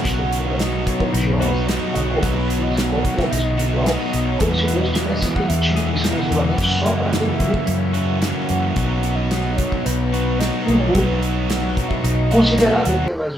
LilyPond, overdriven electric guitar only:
\new Staff \with { instrumentName = "Overdriven electric guitar" } { \time 4/4 \key b \major \tempo 4 = 110 <b, fis b dis' fis'>2~ <b, fis b dis' fis'>8 <b, fis b dis' fis'>8 <b, fis b dis' fis'>4 | <b, fis b dis' fis'>2~ <b, fis b dis' fis'>8 <b, fis b dis' fis'>8 <b, fis b dis' fis'>4 | <e, b, e gis b gis'>2~ <e, b, e gis b gis'>8 <e, b, e gis b gis'>8 <e, b, e gis b gis'>4 | <fis, cis e ais cis' fis'>2~ <fis, cis e ais cis' fis'>8 <fis, cis e ais cis' fis'>8 <fis, cis e ais cis' fis'>4 |
<b, fis b dis' fis'>2~ <b, fis b dis' fis'>8 <b, fis b dis' fis'>8 <b, fis b dis' fis'>4 | <b, fis b dis' fis'>2~ <b, fis b dis' fis'>8 <b, fis b dis' fis'>8 <b, fis b dis' fis'>4 | }